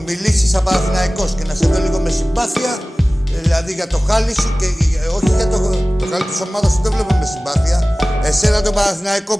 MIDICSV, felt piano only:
0, 0, Header, 1, 2, 480
1, 0, Start_track
1, 0, Tempo, 909091
1, 861, Time_signature, 4, 2, 24, 8
1, 4683, End_track
2, 0, Start_track
2, 0, Title_t, "Felt piano"
2, 0, Program_c, 0, 0
2, 0, Control_c, 0, 64, 127
2, 0, Note_on_c, 0, 54, 72
2, 0, Note_on_c, 0, 66, 65
2, 0, Note_on_c, 0, 69, 61
2, 0, Note_on_c, 0, 73, 73
2, 0, Note_on_c, 0, 76, 79
2, 352, Note_off_c, 0, 54, 0
2, 359, Note_off_c, 0, 66, 0
2, 367, Note_off_c, 0, 69, 0
2, 372, Note_off_c, 0, 73, 0
2, 375, Note_on_c, 0, 54, 53
2, 382, Note_on_c, 0, 66, 53
2, 389, Note_on_c, 0, 69, 57
2, 394, Note_on_c, 0, 73, 56
2, 397, Note_off_c, 0, 76, 0
2, 405, Note_on_c, 0, 76, 66
2, 847, Note_on_c, 0, 52, 72
2, 858, Note_off_c, 0, 54, 0
2, 860, Note_on_c, 0, 62, 67
2, 862, Note_off_c, 0, 66, 0
2, 865, Note_off_c, 0, 69, 0
2, 868, Note_off_c, 0, 73, 0
2, 869, Control_c, 0, 64, 0
2, 873, Note_off_c, 0, 76, 0
2, 873, Note_on_c, 0, 66, 68
2, 890, Note_on_c, 0, 67, 68
2, 903, Note_on_c, 0, 76, 83
2, 955, Control_c, 0, 64, 127
2, 2753, Note_off_c, 0, 52, 0
2, 2759, Note_on_c, 0, 54, 72
2, 2760, Note_off_c, 0, 62, 0
2, 2765, Note_off_c, 0, 66, 0
2, 2773, Note_on_c, 0, 66, 71
2, 2774, Note_off_c, 0, 67, 0
2, 2781, Note_off_c, 0, 76, 0
2, 2786, Note_on_c, 0, 69, 74
2, 2788, Control_c, 0, 64, 0
2, 2801, Note_on_c, 0, 73, 62
2, 2817, Note_on_c, 0, 76, 80
2, 2890, Control_c, 0, 64, 127
2, 3508, Note_on_c, 0, 81, 56
2, 3636, Note_off_c, 0, 81, 0
2, 3656, Note_on_c, 0, 79, 72
2, 3742, Note_off_c, 0, 79, 0
2, 3747, Note_on_c, 0, 78, 74
2, 3967, Note_off_c, 0, 78, 0
2, 3983, Note_off_c, 0, 76, 0
2, 3991, Note_on_c, 0, 76, 59
2, 4118, Note_off_c, 0, 76, 0
2, 4131, Note_on_c, 0, 76, 68
2, 4219, Note_off_c, 0, 76, 0
2, 4220, Note_on_c, 0, 78, 75
2, 4444, Note_off_c, 0, 78, 0
2, 4464, Note_on_c, 0, 74, 77
2, 4669, Note_off_c, 0, 54, 0
2, 4676, Note_off_c, 0, 66, 0
2, 4683, Note_off_c, 0, 69, 0
2, 4683, Note_off_c, 0, 73, 0
2, 4683, Note_off_c, 0, 74, 0
2, 4683, End_track
0, 0, End_of_file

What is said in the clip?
μιλήσεις σαν Παναθηναϊκός και να σε δω λίγο με συμπάθεια, ε, δηλαδή για το χάλι σου και ε, όχι για το, το χάλι της ομάδας σου, δεν βλέπω με συμπάθεια. Εσένα τον Παναθηναϊκό